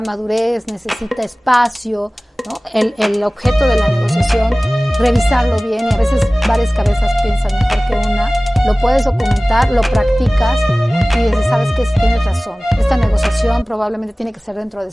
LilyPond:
<<
  \new Staff \with { instrumentName = "Violin section" } { \time 4/4 \key bes \minor \tempo 4 = 141 r1 | r1 | ees''4. f''4 ees''4. | f''8 ees''8 r8 f''8 des''8. ees''4~ ees''16 |
f''4. ges''4 f''4. | ges''8 f''8 r8 ges''8 f''4 c''4 | ees''4. f''4 ees''4. | f''8 ees''8 r8 f''8 des''8. ees''4~ ees''16 | }
  \new Staff \with { instrumentName = "808-style bass" } { \clef bass \time 4/4 \key bes \minor r1 | r1 | bes,,4 bes,8 f16 bes,,4 des8~ des32 bes,,8~ bes,,32 | bes,,8. f,16 r8. bes,,8. bes,,4. |
f,,4 f,,8. f,,2~ f,,16 | f,,4~ f,,16 c16 f,,16 f,,8. f,,8. f,,8 c,16 | bes,,4 bes,8 f16 bes,,4 des8~ des32 bes,,8~ bes,,32 | bes,,8. f,16 r8. bes,,8. bes,,4. | }
  \new DrumStaff \with { instrumentName = "Drums" } \drummode { \time 4/4 hh8. hh16 r8 hh8 hc8 ss16 hh16 r8 hh16 hh16 | hh4 hh8 <hh ss>32 hh32 hh32 hh32 r8 <hh ss>8 hc16 hh8. | <hh bd>8. hh16 r8 hh16 bd16 hc8 ss16 hh16 r8 hh16 hh16 | <hh bd>4 hh8 hh16 <hh bd>16 r8 <hh bd ss>8 hc16 hh8. |
<hh bd>8. hh16 r8 hh16 bd16 hc8 ss16 hh16 r8 hh16 hh16 | <hh bd>4 hh8 <hh ss>32 hh32 <hh bd>32 hh32 r8 <hh bd ss>8 hc16 <hh bd>8. | bd4 r8. bd16 hc8 ss8 r4 | bd4 r8. bd16 r8 <bd ss>8 hc4 | }
>>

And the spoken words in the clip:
madurez, necesita espacio, ¿no? El, el objeto de la negociación, revisarlo bien y a veces varias cabezas piensan mejor que una, lo puedes documentar, lo practicas y dices, sabes que si tienes razón, esta negociación probablemente tiene que ser dentro de